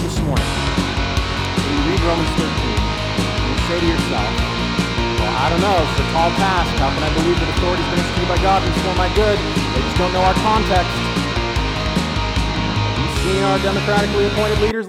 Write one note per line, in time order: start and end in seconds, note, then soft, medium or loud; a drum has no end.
0.00 0.10 G#1 medium
0.00 0.14 G#2 medium
0.00 0.14 D#3 medium
0.16 0.30 F1 medium
0.16 0.35 G#2 medium
0.16 0.35 D#3 medium
0.16 kick medium
0.16 open hi-hat medium
0.36 0.51 F#1 medium
0.36 0.55 F#2 loud
0.36 0.55 C#3 medium
0.36 0.56 F#3 loud
0.36 kick loud
0.36 crash loud
0.36 crash medium
0.56 0.70 C#2 medium
0.56 0.75 F#2 medium
0.56 0.75 C#3 medium
0.56 0.76 F#3 medium
0.56 crash medium
0.67 kick medium
0.76 0.90 F#1 medium
0.76 0.95 F#2 medium
0.76 0.95 C#3 medium
0.76 0.96 F#3 medium
0.76 snare loud
0.76 crash medium
0.96 1.11 F#1 medium
0.96 1.14 F#2 medium
0.96 1.15 C#3 medium
0.96 1.15 F#3 medium
0.96 kick medium
0.96 crash medium
1.16 1.31 F#1 medium
1.16 1.35 F#2 loud
1.16 1.36 C#3 loud
1.16 1.36 F#3 loud
1.16 kick loud
1.16 crash medium
1.36 1.51 F#1 medium
1.36 1.55 F#2 medium
1.36 1.56 C#3 medium
1.36 1.56 F#3 loud
1.36 crash medium
1.56 1.71 F#1 medium
1.56 1.75 F#2 medium
1.56 1.75 C#3 medium
1.56 1.76 F#3 medium
1.56 snare loud
1.56 crash medium
1.76 1.91 G1 medium
1.76 1.95 F#2 medium
1.76 1.96 C#3 medium
1.76 1.96 F#3 loud
1.76 kick medium
1.76 crash medium
1.95 2.11 G#1 medium
1.95 2.15 G#2 loud
1.95 2.15 D#3 loud
1.95 2.16 G#3 loud
1.95 kick loud
1.95 crash medium
2.16 2.31 G#1 medium
2.16 2.35 G#2 medium
2.16 2.36 D#3 medium
2.16 2.36 G#3 medium
2.16 crash medium
2.27 kick medium
2.37 2.52 D#2 medium
2.37 2.55 G#2 medium
2.37 2.55 D#3 medium
2.37 2.56 G#3 loud
2.37 snare loud
2.37 crash medium
2.56 2.71 G#1 medium
2.56 2.75 G#2 medium
2.56 2.75 D#3 medium
2.56 2.75 G#3 loud
2.56 kick medium
2.56 crash medium
2.76 2.91 G#1 medium
2.76 2.96 G#2 loud
2.76 2.96 D#3 loud
2.76 2.96 G#3 loud
2.76 kick loud
2.76 crash medium
2.97 3.12 G#1 medium
2.97 3.16 G#2 medium
2.97 3.16 D#3 loud
2.97 3.16 G#3 loud
2.97 crash medium
3.17 3.31 G#1 medium
3.17 3.36 G#2 medium
3.17 3.36 D#3 medium
3.17 3.37 G#3 medium
3.17 snare loud
3.17 crash medium
3.37 3.51 G#1 medium
3.37 3.56 G#2 medium
3.37 3.56 D#3 medium
3.37 3.56 G#3 loud
3.37 kick medium
3.37 crash medium
3.57 3.72 A#1 medium
3.57 3.77 A#2 medium
3.57 3.77 F3 loud
3.57 3.78 A#3 loud
3.57 kick loud
3.57 crash medium
3.77 3.91 F1 medium
3.77 3.96 A#2 medium
3.77 3.96 F3 medium
3.77 3.96 A#3 medium
3.77 crash medium
3.88 kick medium
3.96 4.11 A#1 medium
3.96 4.17 A#2 medium
3.96 4.18 F3 medium
3.96 4.18 A#3 loud
3.96 snare loud
3.96 crash medium
4.17 4.32 A#1 medium
4.17 4.36 A#2 medium
4.17 4.36 F3 medium
4.17 4.38 A#3 loud
4.17 kick medium
4.17 crash medium
4.37 4.52 A#1 medium
4.37 4.56 A#2 loud
4.37 4.56 F3 loud
4.37 4.58 A#3 loud
4.37 kick loud
4.37 crash medium
4.57 4.71 A#1 loud
4.57 4.76 A#2 medium
4.57 4.77 F3 medium
4.57 4.78 A#3 loud
4.57 crash medium
4.77 4.91 A#1 medium
4.77 4.96 A#2 medium
4.77 4.96 F3 medium
4.77 4.97 A#3 medium
4.77 snare loud
4.77 crash medium
4.97 5.16 A#2 medium
4.97 5.12 A#2 medium
4.97 5.17 F3 medium
4.97 5.17 A#3 medium
4.97 kick medium
4.97 crash medium
5.17 5.32 A#1 medium
5.17 5.36 A#2 medium
5.17 5.36 F3 loud
5.17 5.37 A#3 loud
5.17 kick loud
5.17 crash medium
5.37 5.51 A#1 medium
5.37 5.56 A#2 medium
5.37 5.57 F3 medium
5.37 5.58 A#3 medium
5.37 crash medium
5.48 kick medium
5.57 5.71 F2 medium
5.57 5.75 A#2 medium
5.57 5.75 F3 medium
5.57 5.77 A#3 medium
5.57 snare loud
5.57 crash medium
5.76 5.92 A#1 medium
5.76 5.95 A#2 medium
5.76 5.96 F3 medium
5.76 5.96 A#3 medium
5.76 kick medium
5.76 crash medium
5.96 6.11 A#1 medium
5.96 6.14 A#2 medium
5.96 6.15 F3 loud
5.96 6.16 A#3 loud
5.96 kick loud
5.96 crash medium
6.16 6.31 A#1 medium
6.16 6.35 A#2 medium
6.16 6.36 F3 medium
6.16 6.36 A#3 medium
6.16 crash medium
6.36 6.51 A#1 medium
6.36 6.55 A#2 medium
6.36 6.55 F3 medium
6.36 6.56 A#3 medium
6.36 snare loud
6.36 crash medium
6.56 6.71 F1 medium
6.56 6.76 A#2 medium
6.56 6.76 F3 medium
6.56 6.76 A#3 loud
6.56 kick medium
6.56 crash medium
6.76 6.91 F#1 medium
6.76 6.96 F#2 loud
6.76 6.96 C#3 loud
6.76 6.97 F#3 loud
6.76 kick loud
6.76 crash medium
6.97 7.11 C#2 medium
6.97 7.16 F#2 medium
6.97 7.16 C#3 medium
6.97 7.16 F#3 medium
6.97 crash medium
7.07 kick medium
7.17 7.31 F#1 medium
7.17 7.36 F#2 medium
7.17 7.36 C#3 medium
7.17 7.36 F#3 medium
7.17 snare loud
7.17 crash medium
7.37 7.51 F#1 medium
7.37 7.55 F#2 medium
7.37 7.55 C#3 medium
7.37 7.55 F#3 medium
7.37 kick medium
7.37 crash medium
7.56 7.71 F#1 medium
7.56 7.75 F#2 loud
7.56 7.75 C#3 loud
7.56 7.76 F#3 loud
7.56 kick loud
7.56 crash medium
7.77 7.91 F#1 medium
7.77 7.95 F#2 medium
7.77 7.95 C#3 loud
7.77 7.96 F#3 loud
7.77 crash medium
7.96 8.10 F#1 medium
7.96 8.14 F#2 medium
7.96 8.15 C#3 medium
7.96 8.15 F#3 loud
7.96 snare loud
7.96 crash medium
8.16 8.31 A#1 medium
8.16 8.35 F#2 medium
8.16 8.35 C#3 medium
8.16 8.35 F#3 medium
8.16 kick medium
8.16 crash medium
8.36 8.51 G#1 loud
8.36 8.54 G#2 loud
8.36 8.55 D#3 medium
8.36 8.55 G#3 loud
8.36 kick loud
8.36 crash medium
8.55 8.71 G#1 medium
8.55 8.74 G#2 medium
8.55 8.75 D#3 medium
8.55 8.75 G#3 medium
8.55 crash medium
8.67 kick medium
8.76 8.91 D#2 medium
8.76 8.95 G#2 medium
8.76 8.95 D#3 medium
8.76 8.95 G#3 medium
8.76 snare loud
8.76 crash medium
8.96 9.10 G#1 medium
8.96 9.14 G#2 medium
8.96 9.15 D#3 medium
8.96 9.16 G#3 medium
8.96 kick loud
8.96 crash medium
9.15 9.31 G#1 medium
9.15 9.34 G#2 loud
9.15 9.34 D#3 loud
9.15 9.35 G#3 loud
9.15 kick loud
9.15 crash medium
9.35 9.51 G#1 medium
9.35 9.54 G#2 medium
9.35 9.55 D#3 loud
9.35 9.55 G#3 loud
9.35 crash medium
9.55 9.71 G#1 medium
9.55 9.74 G#2 medium
9.55 9.75 D#3 medium
9.55 9.76 G#3 medium
9.55 snare loud
9.55 crash medium
9.75 9.90 D#2 medium
9.75 9.95 G#2 medium
9.75 9.95 D#3 medium
9.75 9.96 G#3 loud
9.75 kick medium
9.75 crash medium
9.95 10.10 A#1 medium
9.95 10.14 A#2 medium
9.95 10.14 F3 loud
9.95 10.14 A#3 loud
9.95 kick loud
9.95 crash medium
10.15 10.30 F1 medium
10.15 10.34 A#2 medium
10.15 10.34 F3 medium
10.15 10.34 A#3 medium
10.15 crash medium
10.26 kick medium
10.35 10.50 A#1 medium
10.35 10.53 A#2 medium
10.35 10.54 F3 medium
10.35 10.55 A#3 medium
10.35 snare loud
10.35 crash medium
10.55 10.70 A#1 medium
10.55 10.75 A#2 medium
10.55 10.75 F3 medium
10.55 10.75 A#3 loud
10.55 kick medium
10.55 crash medium
10.75 10.90 A#1 medium
10.75 10.95 A#2 loud
10.75 10.96 F3 loud
10.75 10.96 A#3 loud
10.75 kick loud
10.75 crash medium
10.96 11.10 A#1 loud
10.96 11.14 A#2 medium
10.96 11.14 F3 loud
10.96 11.15 A#3 loud
10.96 crash medium
11.15 11.30 A#1 medium
11.15 11.34 A#2 medium
11.15 11.35 F3 medium
11.15 11.35 A#3 medium
11.15 snare loud
11.15 crash medium
11.35 11.55 A#2 medium
11.35 11.50 A#2 medium
11.35 11.55 F3 loud
11.35 11.55 A#3 loud
11.35 kick medium
11.35 crash medium
11.55 11.70 G#1 loud
11.55 11.73 G#2 medium
11.55 11.74 D#3 loud
11.55 11.74 G#3 loud
11.55 kick loud
11.55 crash medium
11.75 11.90 G#1 medium
11.75 11.94 G#2 medium
11.75 11.95 D#3 medium
11.75 11.95 G#3 medium
11.75 crash medium
11.86 kick medium
11.96 12.10 D#2 medium
11.96 12.14 G#2 medium
11.96 12.14 D#3 medium
11.96 12.15 G#3 loud
11.96 snare loud
11.96 crash medium
12.15 12.30 G#1 medium
12.15 12.34 G#2 medium
12.15 12.35 D#3 medium
12.15 12.35 G#3 medium
12.15 kick medium
12.15 crash medium
12.35 12.50 G#1 medium
12.35 12.54 G#2 loud
12.35 12.54 D#3 loud
12.35 12.55 G#3 loud
12.35 kick loud
12.35 snare medium
12.55 12.70 G#1 medium
12.55 12.74 G#2 loud
12.55 12.75 D#3 loud
12.55 12.75 G#3 medium
12.55 high tom medium
12.76 12.90 G#1 medium
12.76 12.94 G#2 medium
12.76 12.95 D#3 medium
12.76 12.95 G#3 medium
12.76 mid tom medium
12.96 13.10 C2 medium
12.96 13.15 G#2 medium
12.96 13.14 D#3 medium
12.96 13.15 G#3 medium
12.96 floor tom medium
13.15 13.35 C#2 medium
13.15 13.74 C#3 medium
13.15 13.76 G#3 medium
13.15 13.74 C#4 medium
13.15 kick loud
13.15 crash loud
13.36 13.55 C#3 medium
13.56 13.76 C#2 medium
13.56 open hi-hat medium
13.75 13.95 C#2 medium
13.75 14.34 C#3 medium
13.75 14.35 G#3 medium
13.75 14.35 C#4 medium
13.96 14.15 C#2 medium
13.96 snare loud
13.96 open hi-hat medium
14.16 14.35 G#1 medium
14.35 14.55 C#2 medium
14.35 14.55 C#3 medium
14.35 14.55 G#3 medium
14.35 14.56 C#4 medium
14.35 open hi-hat medium
14.56 14.71 G#1 medium
14.56 14.71 G#2 medium
14.56 14.71 D#3 medium
14.56 14.71 G#3 medium
14.56 kick medium
14.56 crash medium